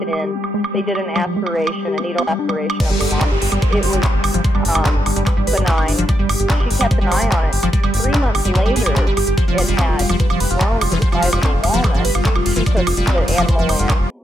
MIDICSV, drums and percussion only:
0, 0, Header, 1, 2, 480
1, 0, Start_track
1, 0, Tempo, 410959
1, 1351, Time_signature, 4, 2, 24, 8
1, 16471, End_track
2, 0, Start_track
2, 0, Title_t, "Drums"
2, 151, Note_on_c, 9, 76, 75
2, 268, Note_off_c, 9, 76, 0
2, 511, Note_on_c, 9, 76, 39
2, 628, Note_off_c, 9, 76, 0
2, 751, Note_on_c, 9, 76, 78
2, 868, Note_off_c, 9, 76, 0
2, 1111, Note_on_c, 9, 76, 38
2, 1228, Note_off_c, 9, 76, 0
2, 1351, Note_on_c, 9, 76, 80
2, 1468, Note_off_c, 9, 76, 0
2, 1711, Note_on_c, 9, 76, 41
2, 1828, Note_off_c, 9, 76, 0
2, 1951, Note_on_c, 9, 76, 79
2, 2068, Note_off_c, 9, 76, 0
2, 2311, Note_on_c, 9, 76, 40
2, 2428, Note_off_c, 9, 76, 0
2, 2551, Note_on_c, 9, 76, 83
2, 2668, Note_off_c, 9, 76, 0
2, 2911, Note_on_c, 9, 76, 41
2, 3028, Note_off_c, 9, 76, 0
2, 3151, Note_on_c, 9, 76, 75
2, 3268, Note_off_c, 9, 76, 0
2, 3271, Note_on_c, 9, 36, 117
2, 3271, Note_on_c, 9, 42, 69
2, 3271, Note_on_c, 9, 49, 108
2, 3388, Note_off_c, 9, 36, 0
2, 3388, Note_off_c, 9, 42, 0
2, 3388, Note_off_c, 9, 49, 0
2, 3511, Note_on_c, 9, 46, 103
2, 3511, Note_on_c, 9, 76, 36
2, 3628, Note_off_c, 9, 46, 0
2, 3628, Note_off_c, 9, 76, 0
2, 3631, Note_on_c, 9, 42, 70
2, 3748, Note_off_c, 9, 42, 0
2, 3751, Note_on_c, 9, 36, 127
2, 3751, Note_on_c, 9, 39, 125
2, 3751, Note_on_c, 9, 42, 68
2, 3751, Note_on_c, 9, 76, 77
2, 3868, Note_off_c, 9, 36, 0
2, 3868, Note_off_c, 9, 39, 0
2, 3868, Note_off_c, 9, 42, 0
2, 3868, Note_off_c, 9, 76, 0
2, 3991, Note_on_c, 9, 46, 92
2, 4108, Note_off_c, 9, 46, 0
2, 4111, Note_on_c, 9, 42, 70
2, 4111, Note_on_c, 9, 76, 40
2, 4228, Note_off_c, 9, 42, 0
2, 4228, Note_off_c, 9, 76, 0
2, 4231, Note_on_c, 9, 36, 127
2, 4231, Note_on_c, 9, 42, 69
2, 4348, Note_off_c, 9, 36, 0
2, 4348, Note_off_c, 9, 42, 0
2, 4351, Note_on_c, 9, 76, 77
2, 4468, Note_off_c, 9, 76, 0
2, 4471, Note_on_c, 9, 46, 108
2, 4588, Note_off_c, 9, 46, 0
2, 4591, Note_on_c, 9, 42, 71
2, 4708, Note_off_c, 9, 42, 0
2, 4711, Note_on_c, 9, 36, 118
2, 4711, Note_on_c, 9, 39, 127
2, 4711, Note_on_c, 9, 42, 72
2, 4711, Note_on_c, 9, 76, 38
2, 4828, Note_off_c, 9, 36, 0
2, 4828, Note_off_c, 9, 39, 0
2, 4828, Note_off_c, 9, 42, 0
2, 4828, Note_off_c, 9, 76, 0
2, 4951, Note_on_c, 9, 46, 94
2, 4951, Note_on_c, 9, 76, 82
2, 5068, Note_off_c, 9, 46, 0
2, 5068, Note_off_c, 9, 76, 0
2, 5071, Note_on_c, 9, 42, 68
2, 5188, Note_off_c, 9, 42, 0
2, 5191, Note_on_c, 9, 36, 117
2, 5191, Note_on_c, 9, 42, 67
2, 5308, Note_off_c, 9, 36, 0
2, 5308, Note_off_c, 9, 42, 0
2, 5312, Note_on_c, 9, 76, 38
2, 5428, Note_off_c, 9, 76, 0
2, 5431, Note_on_c, 9, 46, 114
2, 5548, Note_off_c, 9, 46, 0
2, 5551, Note_on_c, 9, 42, 66
2, 5551, Note_on_c, 9, 76, 81
2, 5668, Note_off_c, 9, 42, 0
2, 5668, Note_off_c, 9, 76, 0
2, 5671, Note_on_c, 9, 36, 127
2, 5672, Note_on_c, 9, 39, 123
2, 5672, Note_on_c, 9, 42, 67
2, 5788, Note_off_c, 9, 36, 0
2, 5788, Note_off_c, 9, 39, 0
2, 5788, Note_off_c, 9, 42, 0
2, 5912, Note_on_c, 9, 46, 92
2, 5912, Note_on_c, 9, 76, 38
2, 6028, Note_off_c, 9, 46, 0
2, 6028, Note_off_c, 9, 76, 0
2, 6031, Note_on_c, 9, 42, 69
2, 6148, Note_off_c, 9, 42, 0
2, 6151, Note_on_c, 9, 36, 127
2, 6151, Note_on_c, 9, 39, 67
2, 6151, Note_on_c, 9, 42, 69
2, 6151, Note_on_c, 9, 76, 76
2, 6268, Note_off_c, 9, 36, 0
2, 6268, Note_off_c, 9, 39, 0
2, 6268, Note_off_c, 9, 42, 0
2, 6268, Note_off_c, 9, 76, 0
2, 6391, Note_on_c, 9, 46, 110
2, 6508, Note_off_c, 9, 46, 0
2, 6511, Note_on_c, 9, 42, 70
2, 6511, Note_on_c, 9, 76, 39
2, 6628, Note_off_c, 9, 42, 0
2, 6628, Note_off_c, 9, 76, 0
2, 6631, Note_on_c, 9, 36, 123
2, 6631, Note_on_c, 9, 39, 127
2, 6631, Note_on_c, 9, 42, 70
2, 6748, Note_off_c, 9, 36, 0
2, 6748, Note_off_c, 9, 39, 0
2, 6748, Note_off_c, 9, 42, 0
2, 6751, Note_on_c, 9, 76, 81
2, 6868, Note_off_c, 9, 76, 0
2, 6871, Note_on_c, 9, 46, 102
2, 6988, Note_off_c, 9, 46, 0
2, 6991, Note_on_c, 9, 42, 68
2, 7108, Note_off_c, 9, 42, 0
2, 7111, Note_on_c, 9, 36, 121
2, 7111, Note_on_c, 9, 42, 69
2, 7111, Note_on_c, 9, 76, 39
2, 7228, Note_off_c, 9, 36, 0
2, 7228, Note_off_c, 9, 42, 0
2, 7228, Note_off_c, 9, 76, 0
2, 7352, Note_on_c, 9, 46, 113
2, 7352, Note_on_c, 9, 76, 80
2, 7468, Note_off_c, 9, 46, 0
2, 7468, Note_off_c, 9, 76, 0
2, 7472, Note_on_c, 9, 42, 68
2, 7588, Note_off_c, 9, 42, 0
2, 7591, Note_on_c, 9, 36, 127
2, 7592, Note_on_c, 9, 39, 120
2, 7592, Note_on_c, 9, 42, 64
2, 7708, Note_off_c, 9, 36, 0
2, 7708, Note_off_c, 9, 39, 0
2, 7708, Note_off_c, 9, 42, 0
2, 7711, Note_on_c, 9, 76, 39
2, 7828, Note_off_c, 9, 76, 0
2, 7832, Note_on_c, 9, 46, 101
2, 7948, Note_off_c, 9, 46, 0
2, 7951, Note_on_c, 9, 42, 64
2, 7951, Note_on_c, 9, 76, 78
2, 8068, Note_off_c, 9, 42, 0
2, 8068, Note_off_c, 9, 76, 0
2, 8071, Note_on_c, 9, 36, 127
2, 8071, Note_on_c, 9, 42, 66
2, 8188, Note_off_c, 9, 36, 0
2, 8188, Note_off_c, 9, 42, 0
2, 8311, Note_on_c, 9, 46, 107
2, 8311, Note_on_c, 9, 76, 39
2, 8428, Note_off_c, 9, 46, 0
2, 8428, Note_off_c, 9, 76, 0
2, 8431, Note_on_c, 9, 42, 66
2, 8548, Note_off_c, 9, 42, 0
2, 8551, Note_on_c, 9, 36, 126
2, 8551, Note_on_c, 9, 39, 125
2, 8551, Note_on_c, 9, 42, 65
2, 8551, Note_on_c, 9, 76, 79
2, 8668, Note_off_c, 9, 36, 0
2, 8668, Note_off_c, 9, 39, 0
2, 8668, Note_off_c, 9, 42, 0
2, 8668, Note_off_c, 9, 76, 0
2, 8791, Note_on_c, 9, 46, 100
2, 8908, Note_off_c, 9, 46, 0
2, 8911, Note_on_c, 9, 42, 65
2, 8911, Note_on_c, 9, 76, 41
2, 9028, Note_off_c, 9, 42, 0
2, 9028, Note_off_c, 9, 76, 0
2, 9031, Note_on_c, 9, 36, 122
2, 9032, Note_on_c, 9, 42, 65
2, 9148, Note_off_c, 9, 36, 0
2, 9148, Note_off_c, 9, 42, 0
2, 9152, Note_on_c, 9, 76, 80
2, 9268, Note_off_c, 9, 76, 0
2, 9271, Note_on_c, 9, 46, 108
2, 9388, Note_off_c, 9, 46, 0
2, 9392, Note_on_c, 9, 42, 64
2, 9508, Note_off_c, 9, 42, 0
2, 9511, Note_on_c, 9, 36, 124
2, 9511, Note_on_c, 9, 39, 122
2, 9511, Note_on_c, 9, 42, 66
2, 9511, Note_on_c, 9, 76, 40
2, 9628, Note_off_c, 9, 36, 0
2, 9628, Note_off_c, 9, 39, 0
2, 9628, Note_off_c, 9, 42, 0
2, 9628, Note_off_c, 9, 76, 0
2, 9751, Note_on_c, 9, 46, 95
2, 9751, Note_on_c, 9, 76, 80
2, 9868, Note_off_c, 9, 46, 0
2, 9868, Note_off_c, 9, 76, 0
2, 9871, Note_on_c, 9, 42, 64
2, 9988, Note_off_c, 9, 42, 0
2, 9991, Note_on_c, 9, 36, 127
2, 9991, Note_on_c, 9, 39, 61
2, 9991, Note_on_c, 9, 42, 63
2, 10108, Note_off_c, 9, 36, 0
2, 10108, Note_off_c, 9, 39, 0
2, 10108, Note_off_c, 9, 42, 0
2, 10111, Note_on_c, 9, 76, 42
2, 10228, Note_off_c, 9, 76, 0
2, 10231, Note_on_c, 9, 46, 112
2, 10348, Note_off_c, 9, 46, 0
2, 10351, Note_on_c, 9, 42, 63
2, 10351, Note_on_c, 9, 76, 84
2, 10468, Note_off_c, 9, 42, 0
2, 10468, Note_off_c, 9, 76, 0
2, 10471, Note_on_c, 9, 36, 124
2, 10471, Note_on_c, 9, 39, 119
2, 10471, Note_on_c, 9, 42, 67
2, 10588, Note_off_c, 9, 36, 0
2, 10588, Note_off_c, 9, 39, 0
2, 10588, Note_off_c, 9, 42, 0
2, 10711, Note_on_c, 9, 46, 101
2, 10711, Note_on_c, 9, 76, 43
2, 10828, Note_off_c, 9, 46, 0
2, 10828, Note_off_c, 9, 76, 0
2, 10831, Note_on_c, 9, 42, 65
2, 10948, Note_off_c, 9, 42, 0
2, 10951, Note_on_c, 9, 36, 115
2, 10951, Note_on_c, 9, 42, 65
2, 11068, Note_off_c, 9, 36, 0
2, 11068, Note_off_c, 9, 42, 0
2, 11191, Note_on_c, 9, 46, 111
2, 11191, Note_on_c, 9, 51, 77
2, 11191, Note_on_c, 9, 76, 44
2, 11308, Note_off_c, 9, 46, 0
2, 11308, Note_off_c, 9, 51, 0
2, 11308, Note_off_c, 9, 76, 0
2, 11311, Note_on_c, 9, 42, 64
2, 11428, Note_off_c, 9, 42, 0
2, 11431, Note_on_c, 9, 36, 126
2, 11431, Note_on_c, 9, 39, 113
2, 11431, Note_on_c, 9, 42, 65
2, 11431, Note_on_c, 9, 76, 85
2, 11548, Note_off_c, 9, 36, 0
2, 11548, Note_off_c, 9, 39, 0
2, 11548, Note_off_c, 9, 42, 0
2, 11548, Note_off_c, 9, 76, 0
2, 11671, Note_on_c, 9, 46, 94
2, 11671, Note_on_c, 9, 51, 81
2, 11788, Note_off_c, 9, 46, 0
2, 11788, Note_off_c, 9, 51, 0
2, 11791, Note_on_c, 9, 42, 68
2, 11791, Note_on_c, 9, 76, 45
2, 11908, Note_off_c, 9, 42, 0
2, 11908, Note_off_c, 9, 76, 0
2, 11911, Note_on_c, 9, 36, 125
2, 11911, Note_on_c, 9, 42, 65
2, 12028, Note_off_c, 9, 36, 0
2, 12028, Note_off_c, 9, 42, 0
2, 12031, Note_on_c, 9, 76, 85
2, 12148, Note_off_c, 9, 76, 0
2, 12151, Note_on_c, 9, 46, 106
2, 12151, Note_on_c, 9, 51, 78
2, 12268, Note_off_c, 9, 46, 0
2, 12268, Note_off_c, 9, 51, 0
2, 12271, Note_on_c, 9, 42, 66
2, 12388, Note_off_c, 9, 42, 0
2, 12391, Note_on_c, 9, 36, 117
2, 12391, Note_on_c, 9, 39, 121
2, 12391, Note_on_c, 9, 42, 67
2, 12391, Note_on_c, 9, 76, 42
2, 12508, Note_off_c, 9, 36, 0
2, 12508, Note_off_c, 9, 39, 0
2, 12508, Note_off_c, 9, 42, 0
2, 12508, Note_off_c, 9, 76, 0
2, 12631, Note_on_c, 9, 46, 99
2, 12631, Note_on_c, 9, 51, 85
2, 12631, Note_on_c, 9, 76, 86
2, 12748, Note_off_c, 9, 46, 0
2, 12748, Note_off_c, 9, 51, 0
2, 12748, Note_off_c, 9, 76, 0
2, 12751, Note_on_c, 9, 42, 65
2, 12868, Note_off_c, 9, 42, 0
2, 12871, Note_on_c, 9, 36, 113
2, 12871, Note_on_c, 9, 42, 65
2, 12988, Note_off_c, 9, 36, 0
2, 12988, Note_off_c, 9, 42, 0
2, 12991, Note_on_c, 9, 76, 42
2, 13108, Note_off_c, 9, 76, 0
2, 13111, Note_on_c, 9, 46, 107
2, 13111, Note_on_c, 9, 51, 83
2, 13228, Note_off_c, 9, 46, 0
2, 13228, Note_off_c, 9, 51, 0
2, 13231, Note_on_c, 9, 42, 68
2, 13231, Note_on_c, 9, 76, 89
2, 13348, Note_off_c, 9, 42, 0
2, 13348, Note_off_c, 9, 76, 0
2, 13351, Note_on_c, 9, 36, 118
2, 13351, Note_on_c, 9, 39, 115
2, 13351, Note_on_c, 9, 42, 64
2, 13468, Note_off_c, 9, 36, 0
2, 13468, Note_off_c, 9, 39, 0
2, 13468, Note_off_c, 9, 42, 0
2, 13591, Note_on_c, 9, 46, 90
2, 13591, Note_on_c, 9, 51, 86
2, 13591, Note_on_c, 9, 76, 41
2, 13708, Note_off_c, 9, 46, 0
2, 13708, Note_off_c, 9, 51, 0
2, 13708, Note_off_c, 9, 76, 0
2, 13711, Note_on_c, 9, 42, 69
2, 13828, Note_off_c, 9, 42, 0
2, 13831, Note_on_c, 9, 36, 118
2, 13831, Note_on_c, 9, 39, 62
2, 13831, Note_on_c, 9, 42, 70
2, 13831, Note_on_c, 9, 76, 86
2, 13948, Note_off_c, 9, 36, 0
2, 13948, Note_off_c, 9, 39, 0
2, 13948, Note_off_c, 9, 42, 0
2, 13948, Note_off_c, 9, 76, 0
2, 14071, Note_on_c, 9, 46, 107
2, 14071, Note_on_c, 9, 51, 84
2, 14188, Note_off_c, 9, 46, 0
2, 14188, Note_off_c, 9, 51, 0
2, 14191, Note_on_c, 9, 42, 67
2, 14191, Note_on_c, 9, 76, 44
2, 14308, Note_off_c, 9, 42, 0
2, 14308, Note_off_c, 9, 76, 0
2, 14311, Note_on_c, 9, 36, 115
2, 14311, Note_on_c, 9, 39, 117
2, 14311, Note_on_c, 9, 42, 68
2, 14428, Note_off_c, 9, 36, 0
2, 14428, Note_off_c, 9, 39, 0
2, 14428, Note_off_c, 9, 42, 0
2, 14431, Note_on_c, 9, 76, 87
2, 14548, Note_off_c, 9, 76, 0
2, 14551, Note_on_c, 9, 46, 92
2, 14551, Note_on_c, 9, 51, 86
2, 14668, Note_off_c, 9, 46, 0
2, 14668, Note_off_c, 9, 51, 0
2, 14671, Note_on_c, 9, 42, 69
2, 14788, Note_off_c, 9, 42, 0
2, 14791, Note_on_c, 9, 36, 108
2, 14791, Note_on_c, 9, 42, 72
2, 14791, Note_on_c, 9, 76, 41
2, 14908, Note_off_c, 9, 36, 0
2, 14908, Note_off_c, 9, 42, 0
2, 14908, Note_off_c, 9, 76, 0
2, 15031, Note_on_c, 9, 46, 104
2, 15031, Note_on_c, 9, 51, 86
2, 15031, Note_on_c, 9, 76, 84
2, 15148, Note_off_c, 9, 46, 0
2, 15148, Note_off_c, 9, 51, 0
2, 15148, Note_off_c, 9, 76, 0
2, 15151, Note_on_c, 9, 42, 70
2, 15268, Note_off_c, 9, 42, 0
2, 15271, Note_on_c, 9, 36, 118
2, 15271, Note_on_c, 9, 39, 114
2, 15271, Note_on_c, 9, 42, 68
2, 15388, Note_off_c, 9, 36, 0
2, 15388, Note_off_c, 9, 39, 0
2, 15388, Note_off_c, 9, 42, 0
2, 15391, Note_on_c, 9, 76, 40
2, 15508, Note_off_c, 9, 76, 0
2, 15511, Note_on_c, 9, 46, 90
2, 15511, Note_on_c, 9, 51, 81
2, 15628, Note_off_c, 9, 46, 0
2, 15628, Note_off_c, 9, 51, 0
2, 15631, Note_on_c, 9, 42, 70
2, 15631, Note_on_c, 9, 76, 85
2, 15748, Note_off_c, 9, 42, 0
2, 15748, Note_off_c, 9, 76, 0
2, 15751, Note_on_c, 9, 36, 122
2, 15751, Note_on_c, 9, 42, 67
2, 15868, Note_off_c, 9, 36, 0
2, 15868, Note_off_c, 9, 42, 0
2, 15991, Note_on_c, 9, 46, 100
2, 15991, Note_on_c, 9, 51, 85
2, 15991, Note_on_c, 9, 76, 43
2, 16108, Note_off_c, 9, 46, 0
2, 16108, Note_off_c, 9, 51, 0
2, 16108, Note_off_c, 9, 76, 0
2, 16111, Note_on_c, 9, 42, 70
2, 16228, Note_off_c, 9, 42, 0
2, 16231, Note_on_c, 9, 36, 116
2, 16231, Note_on_c, 9, 39, 120
2, 16231, Note_on_c, 9, 42, 74
2, 16231, Note_on_c, 9, 76, 87
2, 16348, Note_off_c, 9, 36, 0
2, 16348, Note_off_c, 9, 39, 0
2, 16348, Note_off_c, 9, 42, 0
2, 16348, Note_off_c, 9, 76, 0
2, 16471, End_track
0, 0, End_of_file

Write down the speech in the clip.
it in. They did an aspiration, a needle aspiration of the lump. It was um, benign. She kept an eye on it. Three months later, it had grown to the size of a walnut. She took the animal in,